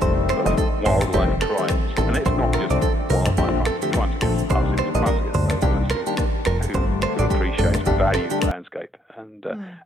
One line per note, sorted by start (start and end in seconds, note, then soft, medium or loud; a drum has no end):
0.01 0.34 F1 loud
0.01 0.42 D#3 medium
0.01 0.42 G3 medium
0.01 0.42 A3 medium
0.01 0.42 C4 loud
0.01 0.12 C5 medium
0.01 kick loud
0.01 shaker medium
0.29 0.40 C5 medium
0.29 finger snap medium
0.29 cross-stick medium
0.29 shaker soft
0.45 0.54 F1 loud
0.45 0.61 D#3 medium
0.45 0.61 G3 medium
0.45 0.61 A3 medium
0.45 0.61 C4 medium
0.45 0.53 D#5 medium
0.45 shaker medium
0.58 0.68 A4 medium
0.58 kick medium
0.58 shaker medium
0.85 1.06 A1 medium
0.85 1.04 D#3 medium
0.85 1.04 G3 medium
0.85 1.05 A3 medium
0.85 1.05 C4 medium
0.85 0.96 C5 medium
0.85 mid tom medium
0.85 open hi-hat medium
0.85 shaker medium
1.01 finger snap medium
1.01 cross-stick loud
1.01 shaker medium
1.13 1.46 F1 loud
1.13 1.33 D#3 medium
1.13 1.33 G3 medium
1.13 1.33 A3 medium
1.13 1.33 C4 loud
1.13 1.24 G4 medium
1.13 kick loud
1.13 shaker medium
1.41 1.58 A4 medium
1.41 finger snap medium
1.41 cross-stick loud
1.41 shaker medium
1.58 1.73 D#3 medium
1.58 1.74 G3 medium
1.58 1.74 A3 medium
1.58 1.74 C4 medium
1.58 1.65 G4 medium
1.58 shaker medium
1.69 finger snap medium
1.69 kick medium
1.69 cross-stick loud
1.69 shaker medium
1.97 2.18 A1 medium
1.97 2.17 D#3 medium
1.97 2.17 G3 medium
1.97 2.17 A3 medium
1.97 2.17 C4 medium
1.97 2.08 A4 medium
1.97 finger snap medium
1.97 cross-stick loud
1.97 shaker medium
2.14 shaker medium
2.25 2.58 A#1 loud
2.25 2.66 D3 loud
2.25 2.66 F3 medium
2.25 2.66 A3 medium
2.25 2.66 C4 loud
2.25 2.36 C5 medium
2.25 kick loud
2.25 shaker medium
2.53 2.64 A#4 medium
2.53 finger snap medium
2.53 cross-stick loud
2.53 shaker soft
2.70 2.79 C2 loud
2.70 2.86 D3 medium
2.70 2.86 F3 medium
2.70 2.86 A3 medium
2.70 2.86 C4 medium
2.70 2.77 D5 medium
2.70 shaker medium
2.82 2.92 A4 medium
2.82 kick loud
2.82 shaker medium
3.10 3.30 C2 medium
3.10 3.29 D3 medium
3.10 3.29 F3 medium
3.10 3.29 A3 medium
3.10 3.29 C4 medium
3.10 3.20 A#4 medium
3.10 open hi-hat medium
3.10 shaker soft
3.26 finger snap medium
3.26 cross-stick loud
3.26 mid tom loud
3.26 shaker medium
3.37 3.70 A#1 loud
3.37 3.57 D3 medium
3.37 3.57 F3 medium
3.37 3.57 A3 medium
3.37 3.57 C4 loud
3.37 3.48 G4 medium
3.37 kick loud
3.37 shaker medium
3.65 3.76 A4 medium
3.65 finger snap medium
3.65 cross-stick loud
3.65 shaker medium
3.82 3.98 D3 medium
3.82 3.98 F3 medium
3.82 3.98 A3 medium
3.82 3.98 C4 medium
3.82 3.90 G4 medium
3.82 shaker medium
3.93 finger snap medium
3.93 kick medium
3.93 cross-stick loud
3.93 shaker medium
4.21 4.42 A#1 medium
4.21 4.41 D3 medium
4.21 4.41 F3 medium
4.21 4.41 A3 medium
4.21 4.41 C4 medium
4.21 4.32 A4 medium
4.21 finger snap medium
4.21 kick medium
4.21 cross-stick loud
4.21 open hi-hat medium
4.21 shaker medium
4.38 shaker medium
4.50 4.82 C2 loud
4.50 4.90 D#3 loud
4.50 4.90 G3 medium
4.50 4.90 A#3 medium
4.50 4.91 D4 loud
4.50 4.60 C5 medium
4.50 kick loud
4.50 shaker medium
4.78 4.88 C5 medium
4.78 finger snap medium
4.78 cross-stick loud
4.78 shaker soft
4.94 5.03 A#1 medium
4.94 5.10 D#3 medium
4.94 5.10 G3 medium
4.94 5.10 A#3 medium
4.94 5.10 D4 medium
4.94 5.02 D#5 medium
4.94 shaker medium
5.06 5.16 A#4 medium
5.06 kick medium
5.06 shaker medium
5.34 5.55 D2 medium
5.34 5.53 D#3 medium
5.34 5.53 G3 medium
5.34 5.53 A#3 medium
5.34 5.53 D4 medium
5.34 5.44 C5 medium
5.34 mid tom loud
5.34 open hi-hat medium
5.34 shaker soft
5.50 finger snap medium
5.50 cross-stick loud
5.50 shaker medium
5.61 5.94 C2 loud
5.61 5.81 D#3 medium
5.61 5.81 G3 medium
5.61 5.81 A#3 medium
5.61 5.81 D4 loud
5.61 5.72 G4 medium
5.61 kick loud
5.61 shaker medium
5.90 6.00 A#4 medium
5.90 finger snap medium
5.90 cross-stick loud
5.90 shaker medium
6.06 6.22 D#3 medium
6.06 6.22 G3 medium
6.06 6.22 A#3 medium
6.06 6.22 D4 medium
6.06 6.14 G4 medium
6.06 shaker medium
6.17 finger snap medium
6.17 kick loud
6.17 cross-stick loud
6.17 shaker medium
6.45 6.67 F1 medium
6.45 6.56 A#4 medium
6.45 finger snap medium
6.45 cross-stick loud
6.45 shaker medium
6.63 shaker medium
6.74 7.06 G1 loud
6.74 7.15 D3 loud
6.74 7.15 G3 medium
6.74 7.15 A3 medium
6.74 7.15 D4 loud
6.74 6.84 C5 medium
6.74 kick loud
6.74 shaker medium
7.02 7.12 C5 medium
7.02 finger snap medium
7.02 cross-stick loud
7.02 shaker soft
7.18 7.27 A1 medium
7.18 7.34 D3 medium
7.18 7.34 G3 medium
7.18 7.34 A3 medium
7.18 7.34 D4 medium
7.18 7.26 D5 medium
7.18 shaker medium
7.30 7.40 G4 medium
7.30 kick loud
7.30 shaker medium
7.58 7.79 A1 loud
7.58 7.77 D3 medium
7.58 7.77 G3 medium
7.58 7.78 A3 medium
7.58 7.78 D4 medium
7.58 7.68 A4 medium
7.58 mid tom loud
7.58 open hi-hat medium
7.58 shaker soft
7.74 finger snap medium
7.74 cross-stick loud
7.74 shaker medium
7.86 8.19 G1 loud
7.86 8.05 D3 loud
7.86 8.06 G3 medium
7.86 8.06 A3 medium
7.86 8.06 D4 loud
7.86 7.96 G4 medium
7.86 kick loud
7.86 shaker medium
8.14 8.25 A4 medium
8.14 finger snap medium
8.14 cross-stick loud
8.14 shaker medium
8.30 8.46 D3 medium
8.30 8.47 G3 medium
8.30 8.47 A3 medium
8.30 8.47 D4 medium
8.30 8.38 G4 medium
8.30 shaker medium
8.42 finger snap medium
8.42 kick loud
8.42 cross-stick loud
8.42 shaker medium